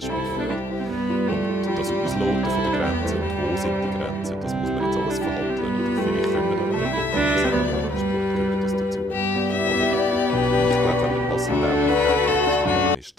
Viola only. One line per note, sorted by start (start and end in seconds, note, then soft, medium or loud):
0.00 0.11 C4 medium
0.10 0.39 E4 medium
0.40 0.44 D4 medium
0.49 0.57 D4 medium
0.80 0.87 C4 soft
0.88 1.29 B3 medium
1.28 1.66 A3 medium
1.67 2.07 G3 medium
2.05 2.45 C4 medium
2.43 2.75 E4 medium
2.73 2.84 D4 medium
2.83 2.95 C4 medium
2.94 3.02 B3 medium
3.02 3.23 A3 medium
3.22 4.22 G3 medium
4.43 4.82 C4 medium
4.80 5.12 E4 medium
5.11 5.20 D4 medium
5.21 5.51 D4 medium
5.50 5.60 C4 soft
5.58 5.99 B3 medium
5.98 6.38 A3 medium
6.36 6.74 G3 medium
6.74 6.87 A3 medium
6.85 6.92 C4 medium
6.93 7.01 E4 medium
7.14 7.46 D4 medium
7.45 7.52 C4 medium
7.52 7.60 B3 medium
7.84 7.87 A3 medium
7.93 8.92 G3 medium
9.14 11.45 B3 medium
11.48 12.95 A3 medium